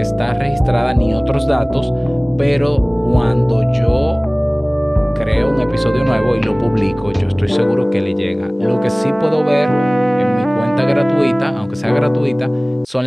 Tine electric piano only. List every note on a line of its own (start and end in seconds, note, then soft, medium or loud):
0.00 0.98 G3 medium
0.00 0.98 D4 medium
0.00 0.98 F4 medium
0.00 0.98 A4 medium
0.00 0.98 B4 medium
0.95 1.65 C3 medium
0.95 1.66 C4 medium
0.95 1.66 D4 medium
0.99 1.67 E4 medium
0.99 1.68 B4 medium
2.03 2.74 E3 medium
2.03 2.75 C4 medium
2.03 2.75 D4 medium
2.08 2.76 E4 medium
2.08 2.77 B4 medium
3.14 3.84 B2 medium
3.14 3.84 A3 medium
3.14 3.85 D4 medium
3.18 3.86 F#4 medium
3.18 3.24 A4 medium
3.26 3.90 B4 medium
4.22 4.92 B2 medium
4.22 4.93 A3 medium
4.22 4.94 D4 medium
4.26 4.95 F#4 medium
4.26 4.95 D5 medium
5.31 6.02 A2 medium
5.31 6.02 A3 medium
5.31 6.03 C4 medium
5.31 6.03 D4 medium
5.36 6.04 G4 medium
5.36 6.04 A4 medium
6.41 7.11 A2 medium
6.41 7.11 A3 medium
6.41 7.12 C4 medium
6.41 7.12 D4 medium
6.45 7.13 G4 medium
6.45 7.13 B4 medium
7.49 8.20 G3 loud
7.49 8.20 D4 medium
7.49 8.21 F4 medium
7.54 8.22 A4 medium
7.54 7.60 A#4 medium
7.62 8.26 B4 loud
8.59 9.29 G3 medium
8.59 9.30 D4 medium
8.59 9.30 F4 medium
8.63 9.31 A4 medium
8.63 9.32 B4 medium
9.68 10.38 C3 medium
9.68 10.39 G3 medium
9.68 10.39 D4 medium
9.72 10.40 E4 medium
9.72 9.78 A4 medium
9.80 10.44 B4 loud
10.78 11.47 C3 medium
10.78 11.48 G3 medium
10.78 11.49 D4 medium
10.82 11.50 E4 medium
10.82 11.50 B4 medium
11.86 12.56 B2 loud
11.86 12.57 A3 loud
11.86 12.58 D4 loud
11.90 12.58 F#4 loud
11.90 12.59 B4 loud